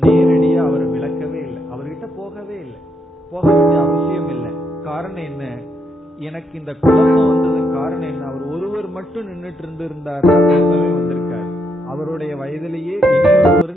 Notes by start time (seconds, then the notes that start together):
0.03 E3 C4
0.07 A4
3.43 E3 D4
3.48 G#4
6.83 E3 C4
6.88 A4
10.23 F3 D4
10.28 A4
13.03 C5
13.24 D5
13.44 F3 D4 A4 F5